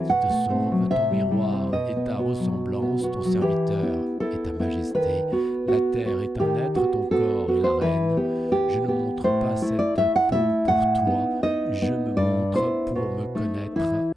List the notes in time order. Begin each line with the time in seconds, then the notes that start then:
0.10 B2 F#5
0.30 A3
0.49 A3 C4
0.72 F#3
0.91 C3 E5
1.11 G3
1.31 G3 E4
1.52 C4
1.73 B2 D#5
1.96 B3
2.19 B3 F#4
2.40 F#3
2.82 B3
3.03 B3 F#4
3.25 F#3
3.42 E3 G4
3.83 B3 E4
4.20 B3 E4 A4
4.60 B3 E4
4.95 D#3 B4
5.32 B3 F#4
5.68 B3 F#4
6.06 B3 F#4
6.40 D#3 G4
6.75 B3 F#4
7.11 B3 F#4 A4
7.48 B3 F#4
7.64 C5
7.81 E3 B4
8.17 B3 G4
8.52 B3 G4
8.88 B3 G4
9.24 A2 C5
9.62 A3 E4
9.79 D5
9.98 A3 E4 E5
10.16 F#5
10.32 A3 E4 E5
10.68 A2 F#5
11.07 B3 D#4
11.43 B3 D#4 D#5
11.82 B3 D#4
12.17 G2 D5
12.56 B3 E4 C5
12.95 B2
13.35 A3 D#4
13.76 E3 E4